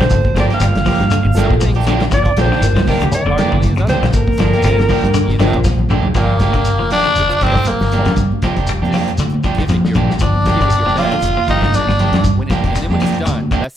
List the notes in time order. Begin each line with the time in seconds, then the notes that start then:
Already playing: C5
0.00 D3, snare, closed hi-hat
0.10 G1 A#3 F4 A4, kick, closed hi-hat, shekere
0.25 kick, high conga
0.34 G1 F3 A#3 D4 F4 G4 A4, snare, closed hi-hat, high conga, shekere
0.40 D5
0.50 A#3 D4 G4, snare, closed hi-hat
0.54 F5
0.60 G1 G3 A#3 F4 C5, snare, closed hi-hat, shekere
0.75 G1, snare, closed hi-hat
0.85 F3 A#3 G4, muted clean electric guitar stroke, kick, open hi-hat, high conga, low conga, shekere
1.00 G2, snare, closed hi-hat
1.10 D3, closed hi-hat, shekere
1.24 G1, high conga
1.35 G1 F3 A#3 D4 F4 G4 A4, snare, closed hi-hat, shekere
1.51 A#1, kick
1.61 F3, kick, closed hi-hat, high conga, low conga, shekere
1.75 A#3 D4 G4, closed hi-hat
1.87 D3 F3 A#3 D4 G4, snare, closed hi-hat, high conga, low conga, shekere
2.00 snare, closed hi-hat
2.11 G1 A#3 F4 A#4 D5, muted clean electric guitar stroke, kick, closed hi-hat, shekere
2.25 kick, closed hi-hat
2.37 A#1 F3 A#3 D4 F4 G4 A4, snare, closed hi-hat, high conga, shekere
2.41 C5
2.52 D3 A#3 D4 G4, snare
2.61 G1 A#3 F4 A#4, snare, closed hi-hat, shekere
2.76 C2 F3, snare, closed hi-hat, high conga
2.87 F3 A#3 D4 G4 A#4, kick, open hi-hat, high conga, low conga, shekere
3.01 D2 D3 G4, closed hi-hat
3.12 D5, closed hi-hat, shekere
3.26 F1 D3, high conga
3.37 F3 A#3 D4 F4 G4 A4, snare, closed hi-hat, low conga, shekere
3.52 G1 D3, kick
3.62 kick, closed hi-hat, high conga, low conga, shekere
3.77 C3, closed hi-hat
3.87 D2 F3 A#3 D4 G4 C5, snare, closed hi-hat, high conga, low conga, shekere
4.03 A#1 D3, snare, closed hi-hat
4.13 G1 A#3 F4 A4 A#4, kick, closed hi-hat, shekere
4.27 kick, high conga
4.38 G1 F3 A#3 D4 F4 A4, snare, closed hi-hat, high conga, shekere
4.53 A#3 D4 G4, snare, closed hi-hat
4.63 G1 G3 A#3 F4 A4, snare, closed hi-hat, shekere
4.78 G1, snare, closed hi-hat, high conga
4.89 F3 A#3 D4 G4, kick, open hi-hat, high conga, low conga, shekere
5.04 G2, closed hi-hat
5.14 D3, closed hi-hat, shekere
5.28 G1, snare
5.39 G1 D3 F3 A#3 D4 F4 G4 C5, snare, closed hi-hat, low conga, shekere
5.53 A#1, kick, high conga
5.64 F3, kick, snare, high conga, shekere
5.79 high tom, low conga
5.89 D3 F3 A#3 D4 G4, mid tom, low conga, shekere
6.03 floor tom, low conga
6.14 G1 F3 A#3 D4 G4, kick, snare, closed hi-hat, shekere
6.39 F3 A#3 D4 G4, kick, snare, closed hi-hat, high conga, shekere
6.53 G1 D3 A#3 D4 G4, kick, snare, closed hi-hat
6.65 closed hi-hat, shekere
6.79 F1 F3, high conga
6.90 F3 A#3 D4 G4, snare, open hi-hat, high conga, low conga, shekere
7.04 D3, closed hi-hat
7.15 F1, snare, closed hi-hat, shekere
7.29 F3
7.41 G1 F3 A#3 C4 D4 G4, kick, closed hi-hat, low conga, shekere
7.55 D3, kick, snare
7.65 A#3, closed hi-hat, high conga, low conga, shekere
7.81 G1, snare
7.91 F3 A#3 D4 G4, closed hi-hat, high conga, low conga, shekere
8.05 G2 D3, snare, closed hi-hat
8.16 G2, kick, closed hi-hat, shekere
8.32 high conga
8.42 F3 A#3 D4 G4, muted fingered electric bass stroke, kick, snare, closed hi-hat, high conga, shekere
8.56 F1 A#3 D4 G4, kick, closed hi-hat
8.67 G3, closed hi-hat, shekere
8.82 F2 A#3 D4 G4, high conga
8.92 F3 A#3 D4 G4, open hi-hat, high conga, low conga, shekere
9.08 closed hi-hat
9.18 D2 D3, snare, closed hi-hat, shekere
9.34 high conga
9.43 D3 F3 D4 G4, kick, snare, closed hi-hat, shekere
9.58 kick, snare
9.68 F2 F3, snare, closed hi-hat, high conga, low conga, shekere
9.85 snare
9.94 A#1 D3 F3 A#3 D4 G4, kick, closed hi-hat, high conga, low conga, shekere
10.10 snare
10.19 G1 F3 D4, kick, closed hi-hat, shekere
10.35 high conga
10.45 F3 A#3 D4 G4, kick, snare, closed hi-hat, high conga, shekere
10.61 G1 D3 A#3 D4 G4, kick, closed hi-hat
10.70 closed hi-hat, shekere
10.85 F1 F3 A#3 D4 G4, snare, high conga
10.96 F3 A#3 D4 F4 G4, open hi-hat, high conga, low conga, shekere
11.12 D3, snare, closed hi-hat
11.22 F1, snare, closed hi-hat, shekere
11.37 F3, high conga
11.48 G1 F3 A#3 D#4 G4, muted clean electric guitar stroke, kick, closed hi-hat, low conga, shekere
11.62 D3, kick, snare
11.74 D4, closed hi-hat, high conga, low conga, shekere
11.87 G1 C3, snare
11.99 F3 A#3 D4 G4, closed hi-hat, high conga, low conga, shekere
12.12 G2 D3, snare, closed hi-hat
12.24 G2, kick, closed hi-hat, shekere
12.50 F3 A#3 D4 G4, muted fingered electric bass stroke, kick, snare, closed hi-hat, high conga, shekere
12.64 F1 A#3 D4 G4, kick, snare, closed hi-hat
12.75 G3, snare, closed hi-hat, shekere
12.90 F2 A#3 D4 G4, snare, high conga
13.00 F3 A#3 D4 G4, open hi-hat, high conga, low conga, shekere
13.14 closed hi-hat
13.25 D2 D3, closed hi-hat, shekere
13.41 high conga
13.51 D3 F3 A#3 D4 G4, kick, closed hi-hat, shekere